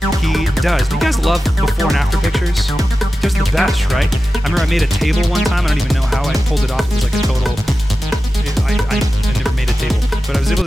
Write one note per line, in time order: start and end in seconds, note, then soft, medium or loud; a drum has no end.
0.02 0.12 G1 medium
0.02 0.10 G3 loud
0.02 closed hi-hat medium
0.12 0.19 G3 medium
0.12 kick loud
0.12 snare loud
0.12 closed hi-hat medium
0.12 ride medium
0.24 0.33 G2 medium
0.24 snare soft
0.24 closed hi-hat medium
0.35 0.46 G1 loud
0.35 0.41 G3 medium
0.35 kick medium
0.35 cross-stick medium
0.35 open hi-hat loud
0.35 ride medium
0.46 0.57 G1 medium
0.46 0.50 G2 loud
0.46 closed hi-hat medium
0.57 0.61 C3 loud
0.57 kick loud
0.57 closed hi-hat medium
0.57 ride medium
0.68 closed hi-hat medium
0.79 0.90 G1 loud
0.79 0.83 G2 loud
0.79 open hi-hat loud
0.79 ride medium
0.91 1.01 G1 medium
0.91 0.99 D3 medium
0.91 closed hi-hat medium
0.91 ride soft
1.01 1.08 G3 medium
1.01 kick loud
1.01 cross-stick medium
1.01 snare loud
1.01 closed hi-hat medium
1.01 ride medium
1.13 1.16 A#3 medium
1.13 closed hi-hat medium
1.23 1.34 G1 loud
1.23 1.30 G3 medium
1.23 open hi-hat loud
1.23 ride medium
1.34 1.45 G1 medium
1.34 snare medium
1.34 closed hi-hat medium
1.45 1.49 G2 loud
1.45 kick loud
1.45 closed hi-hat medium
1.45 ride medium
1.57 1.66 G3 loud
1.57 closed hi-hat medium
1.67 1.79 G1 loud
1.67 1.72 G2 loud
1.67 cross-stick medium
1.67 open hi-hat loud
1.67 ride medium
1.79 1.90 G1 medium
1.79 1.88 G3 loud
1.79 snare soft
1.79 closed hi-hat medium
1.89 1.97 G3 medium
1.89 kick loud
1.89 snare loud
1.89 closed hi-hat medium
1.89 ride loud
1.89 ride medium
2.02 2.10 G2 medium
2.02 closed hi-hat medium
2.12 2.23 G1 loud
2.12 2.19 G3 medium
2.12 open hi-hat loud
2.12 ride medium
2.24 2.34 G1 medium
2.24 2.27 G2 loud
2.24 closed hi-hat medium
2.24 ride soft
2.34 2.38 C3 loud
2.34 kick loud
2.34 cross-stick medium
2.34 closed hi-hat medium
2.34 ride medium
2.46 snare medium
2.46 closed hi-hat medium
2.57 2.68 G1 loud
2.57 2.61 G2 loud
2.57 open hi-hat loud
2.57 ride medium
2.68 2.79 G1 medium
2.68 2.77 D3 medium
2.68 closed hi-hat medium
2.78 2.85 G3 medium
2.78 kick loud
2.78 snare loud
2.78 closed hi-hat medium
2.78 ride loud
2.78 ride medium
2.91 2.94 A#3 medium
2.91 snare soft
2.91 closed hi-hat medium
3.01 3.12 G1 loud
3.01 3.08 G3 medium
3.01 cross-stick medium
3.01 open hi-hat loud
3.01 ride medium
3.13 3.23 G1 medium
3.13 closed hi-hat medium
3.23 3.27 G2 loud
3.23 kick loud
3.23 closed hi-hat medium
3.23 open hi-hat medium
3.23 ride medium
3.35 3.44 G3 loud
3.35 closed hi-hat medium
3.45 3.57 G1 loud
3.45 3.49 G2 loud
3.45 open hi-hat loud
3.45 ride medium
3.57 3.68 G1 medium
3.57 3.66 G3 loud
3.57 closed hi-hat medium
3.68 kick loud
3.68 cross-stick medium
3.68 snare loud
3.68 closed hi-hat medium
3.68 ride medium
3.79 3.88 G2 medium
3.79 snare soft
3.79 closed hi-hat medium
3.90 4.01 G1 loud
3.90 3.97 G3 medium
3.90 kick medium
3.90 open hi-hat loud
3.90 ride medium
4.02 4.12 G1 medium
4.02 4.05 G2 loud
4.02 closed hi-hat medium
4.12 4.16 C3 loud
4.12 kick loud
4.12 closed hi-hat medium
4.12 ride medium
4.24 closed hi-hat medium
4.34 4.46 G1 loud
4.34 4.38 A#3 medium
4.34 cross-stick medium
4.34 open hi-hat loud
4.34 ride medium
4.46 4.57 G1 medium
4.46 4.52 G2 medium
4.46 closed hi-hat soft
4.46 ride soft
4.57 4.63 F2 loud
4.57 kick loud
4.57 snare loud
4.57 closed hi-hat medium
4.57 ride medium
4.57 ride loud
4.68 4.74 G2 medium
4.68 closed hi-hat medium
4.79 4.90 G1 loud
4.79 4.83 G2 loud
4.79 open hi-hat loud
4.79 ride medium
4.91 5.01 G1 medium
4.91 4.96 G2 loud
4.91 snare medium
4.91 closed hi-hat medium
5.01 5.05 G#2 loud
5.01 kick loud
5.01 closed hi-hat medium
5.01 ride medium
5.13 5.22 G#3 loud
5.13 closed hi-hat medium
5.23 5.34 G#1 loud
5.23 5.27 G#2 loud
5.23 open hi-hat loud
5.23 ride medium
5.35 5.45 G#1 medium
5.35 5.44 G#3 loud
5.35 snare medium
5.35 closed hi-hat medium
5.45 kick loud
5.45 cross-stick medium
5.45 snare loud
5.45 closed hi-hat medium
5.45 ride medium
5.57 5.66 G#2 medium
5.57 closed hi-hat medium
5.67 5.79 G#1 loud
5.67 5.74 G#3 medium
5.67 open hi-hat loud
5.67 ride medium
5.79 5.90 G#1 medium
5.79 5.83 G#2 loud
5.79 closed hi-hat medium
5.79 ride soft
5.90 5.94 C#3 loud
5.90 kick loud
5.90 closed hi-hat medium
5.90 ride loud
5.90 ride medium
6.02 snare medium
6.02 closed hi-hat medium
6.12 6.23 G#1 loud
6.12 6.16 G#2 loud
6.12 cross-stick loud
6.12 open hi-hat loud
6.12 ride medium
6.24 6.34 G#1 medium
6.24 6.33 D#3 medium
6.24 closed hi-hat soft
6.34 6.41 G#3 medium
6.34 kick loud
6.34 snare loud
6.34 closed hi-hat medium
6.34 ride medium
6.46 6.50 B3 medium
6.46 snare soft
6.46 closed hi-hat medium
6.57 6.68 G#1 loud
6.57 6.63 G#3 medium
6.57 open hi-hat loud
6.57 ride medium
6.68 6.79 G#1 medium
6.68 closed hi-hat medium
6.79 6.83 G#2 loud
6.79 kick loud
6.79 cross-stick loud
6.79 closed hi-hat medium
6.79 open hi-hat medium
6.79 ride medium
6.91 6.99 G#3 loud
6.91 closed hi-hat medium
7.01 7.12 G#1 loud
7.01 7.05 G#2 loud
7.01 open hi-hat loud
7.01 ride medium
7.13 7.23 G#1 medium
7.13 7.22 G#3 loud
7.13 closed hi-hat soft
7.23 kick loud
7.23 snare loud
7.23 closed hi-hat medium
7.23 ride loud
7.23 ride medium
7.35 7.44 G#2 medium
7.35 snare soft
7.35 closed hi-hat medium
7.45 7.57 G#1 loud
7.45 7.52 G#3 medium
7.45 kick medium
7.45 cross-stick loud
7.45 open hi-hat loud
7.45 ride medium
7.57 7.68 G#1 medium
7.57 7.61 G#2 loud
7.57 closed hi-hat soft
7.68 7.72 C#3 loud
7.68 kick loud
7.68 closed hi-hat medium
7.68 ride medium
7.80 closed hi-hat medium
7.90 8.01 G#1 loud
7.90 7.94 G#2 loud
7.90 open hi-hat loud
7.90 ride medium
8.01 8.12 G#1 medium
8.01 8.10 D#3 medium
8.01 closed hi-hat soft
8.01 ride soft
8.12 8.19 G#3 medium
8.12 kick loud
8.12 cross-stick loud
8.12 snare loud
8.12 closed hi-hat medium
8.12 ride medium
8.12 ride loud
8.24 8.27 B3 medium
8.24 closed hi-hat medium
8.34 8.46 G#1 loud
8.34 8.41 G#3 medium
8.34 open hi-hat loud
8.34 ride medium
8.46 8.57 G#1 medium
8.46 snare medium
8.46 closed hi-hat medium
8.56 8.61 G#2 loud
8.56 kick loud
8.56 closed hi-hat medium
8.56 ride medium
8.68 8.77 G#3 loud
8.68 closed hi-hat medium
8.78 8.90 G#1 loud
8.78 8.83 G#2 loud
8.78 cross-stick loud
8.78 open hi-hat loud
8.78 ride medium
8.91 9.01 G#1 medium
8.91 8.99 G#3 loud
8.91 snare soft
8.91 closed hi-hat medium
9.01 kick loud
9.01 snare loud
9.01 closed hi-hat medium
9.01 ride medium
9.13 9.22 G#2 medium
9.13 closed hi-hat medium
9.23 9.35 G#1 loud
9.23 9.30 G#3 medium
9.23 open hi-hat loud
9.23 ride medium
9.35 9.45 G#1 medium
9.35 9.39 G#2 loud
9.35 closed hi-hat medium
9.35 ride soft
9.46 9.50 C#3 loud
9.46 kick loud
9.46 cross-stick loud
9.46 closed hi-hat medium
9.46 ride medium
9.57 snare medium
9.57 closed hi-hat medium
9.68 9.79 G#1 loud
9.68 9.72 G#2 loud
9.68 snare loud
9.68 open hi-hat loud
9.68 ride medium
9.80 9.90 G#1 medium
9.80 9.88 D#3 medium
9.80 closed hi-hat medium
9.90 9.96 G#3 medium
9.90 kick loud
9.90 closed hi-hat medium
9.90 ride medium
10.02 10.05 B3 medium
10.02 closed hi-hat medium
10.02 ride soft
10.12 10.23 G#1 loud
10.12 10.19 G#3 medium
10.12 cross-stick loud
10.12 open hi-hat loud
10.12 ride medium
10.23 10.34 G#1 medium
10.23 snare soft
10.23 closed hi-hat medium
10.34 10.38 G#2 loud
10.34 kick loud
10.34 closed hi-hat medium
10.34 open hi-hat medium
10.34 ride medium
10.46 10.55 G#3 loud
10.46 closed hi-hat medium
10.56 10.62 G#1 loud
10.56 10.61 G#2 loud
10.56 open hi-hat loud
10.56 ride medium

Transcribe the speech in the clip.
He does. Do you guys love before and after pictures? Like, those are the best, right? I remember I made a table one time. I don't even know how I pulled it off. It was like a total I, I, I, never made a table, but I was able